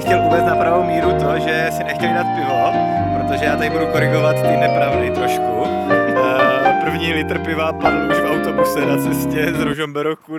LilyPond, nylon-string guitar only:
\new Staff \with { instrumentName = "Nylon-string guitar" } { \time 4/4 \key bes \major \tempo 4 = 123 << { <c' ges' bes'>8 <c' ges' bes'>4. <c' ges' bes'>4. r8 | <g d' f'>4. <f ces' ees'>4. <f b dis'>4 | <bes ees' g'>8 r8 <bes ees' g'>4 <a ees' ges'>8 <a ees' ges'>4 <g d' f'>8~ | <g d' f'>4 r8 <g d' f'>4. <g d' f'>4 |
<aes c' f'>4 <aes c' f'>8 r8 <f ces' ees'>8 <f ces' ees'>4 <ees bes d'>8 | } \\ { aes2 ees2 | bes,2 g,2 | c2 f2 | bes,2 f2 |
d2 des2 | } >> }